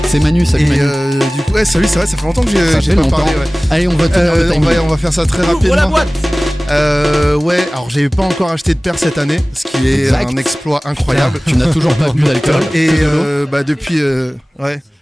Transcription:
Already playing: F#1 A5
0.04 snare, closed hi-hat
0.22 kick, closed hi-hat
0.31 B1
0.40 E2, closed hi-hat
0.49 kick, closed hi-hat
0.58 D2
0.67 closed hi-hat
0.76 closed hi-hat
0.94 closed hi-hat
1.12 closed hi-hat
1.21 snare, open hi-hat
1.30 closed hi-hat
1.39 snare
1.48 E1, kick, closed hi-hat
1.66 closed hi-hat
1.75 E1, snare
1.84 A1, snare, closed hi-hat
1.93 snare
2.02 G1, closed hi-hat
2.20 closed hi-hat
2.38 kick, closed hi-hat
2.47 snare
2.55 snare, closed hi-hat
2.73 B1, closed hi-hat
2.91 kick, closed hi-hat
3.09 closed hi-hat
3.18 E1, snare
3.27 A1, snare, closed hi-hat
3.36 snare
3.45 G1, snare, closed hi-hat
3.54 snare
3.63 kick, closed hi-hat
3.81 closed hi-hat
3.90 snare
3.99 snare, open hi-hat
4.08 kick
4.17 B1, closed hi-hat
4.35 E1, kick, closed hi-hat
4.53 closed hi-hat
4.62 E1, snare
4.71 A1, snare, closed hi-hat
4.80 snare
4.89 G1, closed hi-hat
5.07 closed hi-hat
5.25 kick, closed hi-hat
5.34 snare
5.43 snare, closed hi-hat
5.61 B1, closed hi-hat
5.79 kick, closed hi-hat
5.97 snare, closed hi-hat
6.06 E1, snare
6.15 A1, snare, closed hi-hat
6.24 snare, closed hi-hat
6.33 G1, snare, closed hi-hat
6.37 snare, closed hi-hat
6.42 snare, closed hi-hat
6.46 snare, closed hi-hat
6.51 closed hi-hat
6.60 snare
6.69 closed hi-hat
6.78 E1, snare
7.04 snare, closed hi-hat
7.14 snare, closed hi-hat
7.22 kick, closed hi-hat
7.41 closed hi-hat
7.50 snare
7.58 snare, closed hi-hat
7.68 snare
7.76 closed hi-hat
7.94 closed hi-hat
8.12 kick, closed hi-hat
8.22 snare
8.30 snare, closed hi-hat
8.48 closed hi-hat
8.66 kick, closed hi-hat
8.84 closed hi-hat
8.93 snare
9.02 snare, closed hi-hat
9.11 snare
9.20 snare, closed hi-hat
9.29 snare
9.38 kick, closed hi-hat
9.56 closed hi-hat
9.65 snare
9.74 snare, open hi-hat
9.83 kick
9.92 closed hi-hat
10.10 kick, closed hi-hat
10.28 closed hi-hat
10.37 snare
10.46 snare, closed hi-hat
10.55 snare
10.82 closed hi-hat
11.00 kick, closed hi-hat
11.09 snare
11.18 snare, closed hi-hat
11.36 closed hi-hat
11.54 kick, closed hi-hat
11.72 closed hi-hat
11.81 snare
11.90 snare, closed hi-hat
11.99 snare
12.08 closed hi-hat
12.26 snare, closed hi-hat
12.35 snare, closed hi-hat
12.44 snare, closed hi-hat
12.52 snare, closed hi-hat
12.61 snare, closed hi-hat
12.70 snare
12.79 closed hi-hat
12.88 snare, closed hi-hat
12.97 kick, crash
13.87 cross-stick

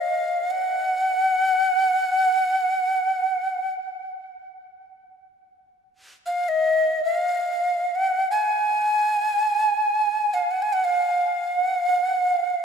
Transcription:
Already playing: F5
0.50 F#5
6.26 F5
6.48 D#5
7.04 F5
7.95 F#5
8.31 G#5
10.34 F5
10.51 F#5
10.62 G#5
10.73 F#5
10.84 F5
11.62 F#5
11.78 F5
12.04 F#5
12.20 F5

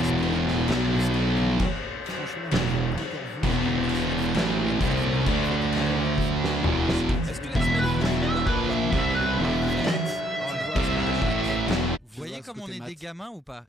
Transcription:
Already playing: E1 E2 B2 E3
0.23 crash
0.48 snare
0.68 B1 B2 F#3 B3, snare, crash
1.14 crash
1.60 kick, crash
2.06 snare, crash
2.51 E1 E2 B2, snare, crash
2.97 crash
3.43 E1 E2 B2 E3, kick, crash
3.89 crash
4.34 A1 A2 E3 A3, snare, crash
4.81 C2 C3 G3 C4, kick, crash
5.26 D2 D3 A3 D4, kick, crash
5.72 snare, crash
6.18 kick
6.44 snare
6.63 E1 E2 B2 E3, mid tom
6.89 snare
7.09 kick, crash
7.54 E1 E2 B2 E3 E5, kick
7.79 B4
8.01 E5, snare, crash
8.23 E5
8.46 A#1 A#2 F3 A#3 B4, kick
8.70 E5
8.92 C2 C3 G3 C4 E5, kick, crash
9.15 B4
9.38 E1 E2 B2 E3 E5
9.84 E5, muted distorted electric guitar stroke, muted fingered electric bass stroke, snare, crash
10.75 C2 C3 G3 C4, kick, crash
11.21 A1 A2 E3 A3, kick
11.66 E1 E2 B2 E3, crash
11.71 snare

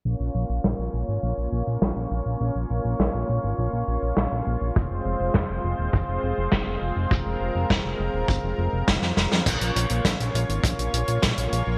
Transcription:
0.05 A#1 A#3 C#4 F4 C#5
0.20 A#1
0.35 A#1
0.49 A#1
0.64 A#1, snare
0.79 A#1
0.94 A#1
1.08 G#1
1.23 A#1
1.38 A#1
1.52 A#1
1.67 A#1
1.82 A#1, snare
1.96 A#1
2.11 A#1
2.26 A#1
2.41 A#1
2.55 A#1
2.70 A#1
2.85 A#1
3.00 A#1, snare
3.14 A#1
3.29 A#1
3.44 G#1
3.58 A#1
3.73 A#1
3.88 A#1
4.03 A#1
4.17 A#1, snare
4.32 A#1
4.47 A#1
4.61 A#1
4.76 F1 G#3 C4 C5, kick
4.91 F1
5.05 F1
5.20 F1
5.34 F1, kick, snare
5.49 F1
5.64 F1
5.79 D#1
5.93 F1, kick
6.08 F1
6.23 F1
6.38 F1
6.52 F1, kick, snare
6.67 F1
6.82 F1
6.96 F1
7.11 F1 A#4, kick
7.26 F1
7.41 F1
7.55 F1
7.70 F1, kick, snare
7.85 F1
7.99 F1
8.14 D#1
8.28 F1, kick
8.44 F1
8.58 F1
8.73 F1
8.88 F1, kick, snare
9.02 F2, snare
9.17 F1, snare
9.32 F2, snare
9.46 A#1 A#3 C#4 F4 C#5, kick, closed hi-hat, crash
9.61 A#1, closed hi-hat
9.76 A#1, closed hi-hat
9.90 A#1, closed hi-hat
10.05 A#1, kick, snare, closed hi-hat
10.20 A#1, closed hi-hat
10.35 A#1, closed hi-hat
10.49 G#1, closed hi-hat
10.63 A#1, kick, closed hi-hat
10.79 A#1, closed hi-hat
10.93 A#1, closed hi-hat
11.08 A#1, closed hi-hat
11.23 A#1, kick, snare, closed hi-hat
11.38 A#1, closed hi-hat
11.52 A#1, closed hi-hat
11.67 A#1

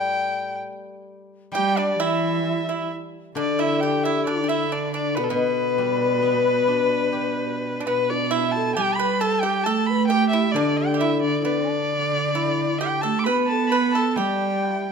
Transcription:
Already playing: A2 G3 G5
1.52 G3 G4 G5
1.56 G3
1.77 D4 D5
1.99 E3 E4 E5
2.69 E4
3.35 D3 D4 D5
3.59 E4 E5
3.80 G4 G5
4.04 E4 E5
4.25 D3 D4 D5
4.44 G4
4.48 E4 E5
4.72 D4 D5
4.94 D4 D5
5.15 B2 B3 B4
5.24 A4
5.30 B2 B3 B4
5.78 G3
6.22 B3
6.68 D4
7.12 G4
7.80 D4
7.85 B3 B4
7.89 B2
8.10 D4 D5
8.31 E4 E5
8.52 A4 A5
8.75 G3 G4 G5
8.95 B5
8.99 B4
9.21 A4 A5
9.40 G4 G5
9.64 A3 A4 A5
9.86 B4 B5
10.07 G4 G5
10.12 G4
10.29 E4 E5
10.52 D3 D5
10.56 D4
10.77 G4 G5
10.94 G4
10.99 E4 E5
11.21 D3 D4 D5
11.38 E4
11.44 D3 B3 D4 D5
11.72 D4
12.35 E4
12.79 G4 G5
13.02 A3 A4 A5
13.19 D6
13.24 B3 B4 B5
13.43 A5 B5
13.50 A4
13.68 B4 B5
13.92 A4 A5
14.11 A5
14.16 G3 G4 G5
14.77 E4

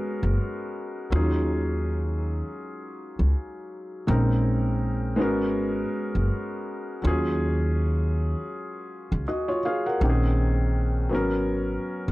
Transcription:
Already playing: G#3 B3 C#4 F#4 A#4
0.23 F#1
1.10 D#2 F#3 C#4 D#4
1.14 F4 G#4
3.19 C#2
4.07 A#1 G#3 C4 C#4 D#4 A#4
5.16 G#1 G#3 B3 C#4
5.20 F#4 A#4
6.15 F#1
7.02 D#2 F#3 C#4 F4
7.07 G#4
9.12 C#2
9.28 F#4 D#5
9.48 F4 C#5
9.65 G#4 F5
9.86 A#4 F#5
10.00 A#1 D#3 C4 C#4 G4
10.09 G#4
11.09 G#1 F#3 B3 C#4
11.14 A#4
12.08 F#1

